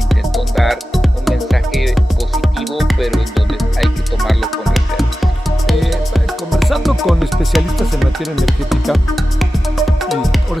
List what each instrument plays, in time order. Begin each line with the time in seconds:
Already playing: fm bass D#1
0.01 cabasa
0.11 kick, claves
0.24 fm bass D#1, synth arpeggio sound D#4, cabasa
0.34 synth arpeggio sound A#3, closed hi-hat
0.47 closed hi-hat, cabasa
0.58 fm bass D#1, synth arpeggio sound D#4, kick
0.71 cabasa, percussion blips
0.81 closed hi-hat
0.94 fm bass D#1, synth arpeggio sound F#4, cabasa, claves
1.04 kick
1.17 cabasa
1.27 fm bass A#1, synth arpeggio sound D#4, closed hi-hat, percussion blips
1.40 synth arpeggio sound A#3, cabasa
1.51 fm bass D#1, kick
1.64 synth arpeggio sound D#4, cabasa
1.74 fm bass D#1, closed hi-hat, claves
1.87 cabasa
1.97 synth arpeggio sound F#4, kick
2.10 fm bass D#1, kick, cabasa
2.20 closed hi-hat
2.33 synth arpeggio sound D#4, closed hi-hat, cabasa
2.44 fm bass D#1, synth arpeggio sound D#4, kick
2.57 synth arpeggio sound A#3, cabasa, percussion blips
2.67 closed hi-hat, claves
2.80 fm bass D#1, synth arpeggio sound D#4, cabasa
2.90 finger snap, kick
3.03 cabasa
3.13 fm bass A#1, synth arpeggio sound F#4, closed hi-hat, percussion blips
3.27 cabasa
3.37 fm bass D#1, synth arpeggio sound D#4, kick
3.50 synth arpeggio sound D#4, percussion blips, claves
3.60 fm bass D#1, synth arpeggio sound A#3, closed hi-hat
3.73 cabasa
3.83 synth arpeggio sound D#4, finger snap, kick
3.96 fm bass D#1, cabasa
4.06 closed hi-hat
4.20 synth arpeggio sound F#4, closed hi-hat, cabasa
4.30 fm bass D#1, kick, claves
4.43 synth arpeggio sound D#4, cabasa, percussion blips
4.53 synth arpeggio sound D#4, closed hi-hat
4.66 fm bass D#1, synth arpeggio sound A#3, cabasa
4.76 finger snap, kick
4.89 synth arpeggio sound D#4, cabasa
4.99 fm bass A#1, closed hi-hat, percussion blips
5.13 cabasa, claves
5.23 fm bass D#1, synth arpeggio sound F#4, kick
5.46 fm bass D#1, synth arpeggio sound D#4, closed hi-hat
5.59 synth arpeggio sound D#4, cabasa
5.69 synth arpeggio sound A#3, finger snap, kick
5.82 fm bass D#1, kick, cabasa
5.92 synth arpeggio sound D#4, closed hi-hat, claves
6.05 closed hi-hat, cabasa
6.16 fm bass D#1, kick
6.29 synth arpeggio sound F#4, cabasa, percussion blips
6.39 closed hi-hat
6.52 fm bass D#1, synth arpeggio sound D#4, cabasa
6.62 synth arpeggio sound D#4, finger snap, kick
6.75 synth arpeggio sound A#3, cabasa, claves
6.85 fm bass A#1, closed hi-hat, percussion blips
6.99 synth arpeggio sound D#4, cabasa
7.09 fm bass D#1, kick
7.22 percussion blips
7.32 fm bass D#1, synth arpeggio sound F#4, closed hi-hat
7.45 cabasa
7.55 synth arpeggio sound D#4, finger snap, kick, claves
7.68 fm bass D#1, synth arpeggio sound D#4, cabasa
7.78 synth arpeggio sound A#3, closed hi-hat
7.92 closed hi-hat, cabasa
8.02 fm bass D#1, synth arpeggio sound D#4, kick
8.15 cabasa, percussion blips
8.25 closed hi-hat
8.38 fm bass D#1, synth arpeggio sound F#4, cabasa, claves
8.48 finger snap, kick
8.61 synth arpeggio sound D#4, cabasa
8.71 fm bass A#1, synth arpeggio sound D#4, closed hi-hat, percussion blips
8.85 synth arpeggio sound A#3, cabasa
8.95 fm bass D#1, kick
9.08 synth arpeggio sound D#4, cabasa
9.18 fm bass D#1, closed hi-hat, claves, percussion blips
9.31 cabasa
9.41 synth arpeggio sound F#4, finger snap, kick
9.54 fm bass D#1, kick, cabasa
9.65 synth arpeggio sound D#4, closed hi-hat
9.78 synth arpeggio sound D#4, closed hi-hat, cabasa, percussion blips
9.88 fm bass D#1, synth arpeggio sound D#4, kick
10.01 synth arpeggio sound F#4, cabasa, percussion blips
10.11 synth arpeggio sound A#4, closed hi-hat, claves
10.24 fm bass D#1, cabasa
10.34 finger snap, kick, closed hi-hat
10.48 cabasa